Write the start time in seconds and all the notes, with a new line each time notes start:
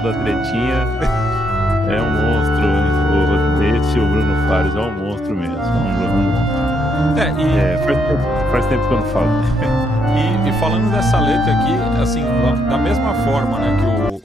Already playing: F#5
0.09 C#2 C#3 E4
0.54 B1 B2 F#4
0.99 A1 A2 G4 E5
1.22 F#4
1.44 G1 G2
1.67 E4
1.89 D2 D3 F#4 F#5
2.13 G4
2.35 A4
2.59 G4
2.81 F#4
3.04 A#4
3.28 A4
3.51 G4
3.73 F#4
4.20 A4
4.42 G4
4.66 F#4
5.11 D4
5.34 C4
5.57 A#1 A#2 A#3 F5
5.79 A1 A2
6.01 G1 G2 D4
6.24 A#1 A#2
6.46 C2 C3 C4
6.69 D2 D3
6.90 D#2 D#3 D4
7.13 D2 D3
7.35 C2 C3 D#4 D#5
7.79 D2 D3 F4
8.01 C2 C3
8.22 G1 G2 G4 C5
8.44 F4
8.90 D#4
9.12 A1 A2 D4 D5
9.34 A#1 A#2
9.56 C2 C3 C4 A5
9.78 A1 A2
10.01 D4 F#5
10.24 G3
10.45 A5
10.67 A3
10.90 A#1 A#2 A#3 G5
11.12 D4
11.34 A1 A2
11.55 C4
11.77 A#1 A#2 A#3 F5
12.21 C2 C3 D#5
12.66 D2 D3 D4 F5
12.88 C4
13.10 A1 A2 A#3
13.32 C4
13.54 G1 G2 D4 E5
13.76 E4
13.98 A1 A2 F4 D5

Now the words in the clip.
da Tretinha é um monstro, hein? O, esse, o Bruno Fares, é um monstro mesmo. É um, é um monstro. É, e, É, faz, tempo, faz tempo que eu não falo com ele. E, e falando dessa letra aqui, assim, da mesma forma né, que o,